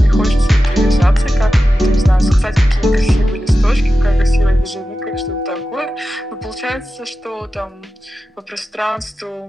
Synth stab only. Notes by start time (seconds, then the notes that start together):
0.13 G3 A3 D4 F#4
0.76 G3 A3 D4 A4
1.79 G3 A3 D4 F#4
2.20 G3 A3 D4 F#4
2.83 G3 A3 D4 A4
3.08 G3 A3 D4 F#4
3.48 G3 A3 D4 F#4